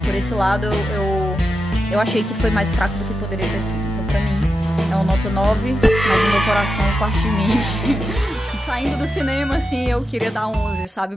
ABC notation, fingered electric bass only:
X:1
M:4/4
L:1/8
Q:1/4=88
K:Bm
V:1 name="Fingered electric bass" clef=bass
B,,,2 D,,2 ^E,, A,,2 =E,, | G,,,2 A,,,2 C,, E,,2 B,,, | G,,,2 A,,,2 C,, E,, A,,,2 | B,,,2 D,,2 ^E,, A,,2 =E,, |]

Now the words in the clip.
por esse lado eu, eu eu achei que foi mais fraco do que poderia ter sido. Então, para mim, é uma nota 9, mas no meu coração, parte de mim, saindo do cinema, assim, eu queria dar 11, sabe?